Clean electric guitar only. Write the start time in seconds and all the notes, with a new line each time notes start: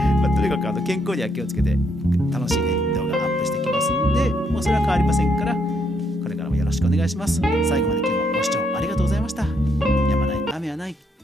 Already playing: G#4
2.51 A#4
3.13 C5
3.66 C5
3.73 C#5
4.66 G#4
7.44 A#4
8.04 C5
8.34 C#5
9.82 C5 C#5
10.47 A#4